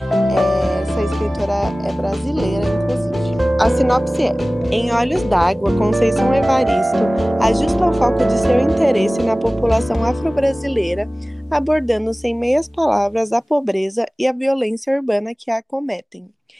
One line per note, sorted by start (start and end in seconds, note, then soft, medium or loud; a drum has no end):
0.00 0.58 C2 medium
0.00 0.59 C3 medium
0.00 1.59 E4 medium
0.00 0.60 G4 medium
0.00 0.60 C5 medium
0.00 0.63 E6 soft
0.11 0.59 G3 medium
0.11 0.60 A#3 medium
0.11 0.60 E4 medium
0.11 0.37 E5 medium
0.11 snare soft
0.36 1.33 D5 medium
0.36 kick soft
0.36 cross-stick medium
0.36 snare soft
0.60 1.33 D2 medium
0.60 1.60 D3 medium
0.60 0.83 F3 soft
0.60 1.61 C4 medium
0.60 0.83 C4 medium
0.60 0.83 E4 medium
0.60 1.61 D5 medium
0.60 kick medium
0.60 snare soft
0.87 1.58 F3 medium
0.87 1.59 C4 medium
0.87 1.59 E4 medium
0.87 snare soft
1.12 1.84 A5 soft
1.12 cross-stick medium
1.12 snare soft
1.37 1.61 D2 medium
1.37 kick soft
1.37 snare soft
1.62 2.34 D2 medium
1.62 2.60 D3 medium
1.62 2.34 F3 soft
1.62 2.34 B3 soft
1.62 2.35 B3 soft
1.62 2.34 F4 medium
1.62 2.34 A4 medium
1.62 kick medium
1.62 snare soft
1.88 snare soft
2.13 cross-stick medium
2.13 snare soft
2.36 3.10 A1 medium
2.36 2.61 F3 soft
2.36 3.09 B3 medium
2.36 2.61 B3 soft
2.36 2.61 E4 soft
2.36 3.09 F4 medium
2.36 3.09 A4 medium
2.36 kick soft
2.36 snare soft
2.62 3.61 A2 medium
2.62 3.36 D5 medium
2.62 kick medium
2.62 cross-stick medium
2.62 snare soft
2.88 snare soft
3.12 3.37 A1 medium
3.12 3.45 B3 soft
3.12 3.46 F4 soft
3.12 3.46 A4 medium
3.12 snare soft
3.38 3.62 D2 medium
3.38 3.64 C5 medium
3.38 kick soft
3.38 snare soft
3.64 4.36 D2 medium
3.64 4.62 D3 medium
3.64 4.36 F3 soft
3.64 4.14 B3 soft
3.64 4.36 B3 soft
3.64 4.15 F4 medium
3.64 4.15 A4 medium
3.64 3.81 B4 medium
3.64 kick soft
3.64 cross-stick medium
3.64 snare soft
3.89 snare soft
4.13 snare soft
4.39 5.11 A1 medium
4.39 5.11 B3 soft
4.39 5.11 F4 medium
4.39 5.11 A4 medium
4.39 kick soft
4.39 cross-stick medium
4.39 snare soft
4.64 5.63 A2 medium
4.64 kick medium
4.64 snare soft
4.91 snare soft
5.15 5.39 A1 medium
5.15 5.48 B3 soft
5.15 5.48 F4 soft
5.15 5.48 A4 soft
5.15 cross-stick medium
5.15 snare soft
5.41 5.64 E2 medium
5.41 kick soft
5.41 snare soft
5.66 6.37 A1 medium
5.66 6.64 A2 medium
5.66 5.98 G3 soft
5.66 6.38 G3 soft
5.66 6.38 A#3 soft
5.66 5.98 C#4 medium
5.66 6.38 C#4 soft
5.66 5.99 F4 medium
5.66 6.38 F4 soft
5.66 5.92 A#4 soft
5.66 kick medium
5.66 snare soft
5.91 6.16 D5 medium
5.91 snare soft
6.16 6.88 G3 medium
6.16 6.88 C#4 medium
6.16 6.88 F4 medium
6.16 6.42 G5 medium
6.16 cross-stick medium
6.16 snare soft
6.41 7.13 E2 medium
6.41 6.66 E5 medium
6.41 kick soft
6.41 snare soft
6.67 6.92 F5 medium
6.67 kick soft
6.67 cross-stick medium
6.67 snare soft
6.92 7.38 G3 medium
6.92 7.15 G3 soft
6.92 7.15 A#3 soft
6.92 7.38 C#4 medium
6.92 7.16 C#4 soft
6.92 7.38 F4 medium
6.92 7.16 F4 soft
6.92 7.17 C#5 medium
6.92 snare soft
7.17 7.41 E2 medium
7.17 7.43 A4 soft
7.17 snare soft
7.42 7.66 A1 medium
7.42 7.64 G3 medium
7.42 7.64 C#4 soft
7.42 7.67 E4 soft
7.42 7.64 F4 medium
7.42 kick soft
7.42 snare soft
7.67 8.39 A1 medium
7.67 8.66 A2 soft
7.67 8.13 G3 medium
7.67 8.14 C#4 medium
7.67 8.14 F4 soft
7.67 7.85 F4 soft
7.67 kick medium
7.67 cross-stick soft
7.67 snare soft
7.87 8.02 A4 soft
7.93 snare soft
8.03 8.18 C#5 medium
8.18 8.69 G3 soft
8.18 8.68 C#4 soft
8.18 8.69 F4 medium
8.18 8.43 E5 medium
8.18 snare soft
8.43 9.15 E2 medium
8.43 8.77 G3 soft
8.43 8.77 A#3 soft
8.43 8.77 C#4 soft
8.43 8.77 F4 soft
8.43 9.54 C#5 medium
8.43 kick soft
8.43 cross-stick soft
8.43 snare soft
8.69 9.65 E3 medium
8.69 kick medium
8.69 snare soft
8.94 9.65 G3 soft
8.94 9.65 C#4 medium
8.94 snare soft
9.19 9.42 E2 medium
9.19 cross-stick medium
9.19 snare soft
9.44 9.68 A1 medium
9.44 kick soft
9.44 snare soft
9.65 9.90 D3 medium
9.70 9.83 D2 medium
9.70 9.96 A3 medium
9.70 kick medium
9.70 snare medium
9.76 10.00 B3 medium
9.80 10.04 F4 medium
9.91 13.14 D2 medium
9.91 13.41 D3 soft
9.91 kick medium
9.91 crash soft
9.97 13.47 A3 medium
10.01 13.51 B3 soft
10.01 13.55 F4 soft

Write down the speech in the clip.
É, essa escritora é brasileira, inclusive. A sinopse é: Em Olhos d'Água, Conceição Evaristo ajusta o foco de seu interesse na população afro-brasileira, abordando sem meias palavras a pobreza e a violência urbana que a acometem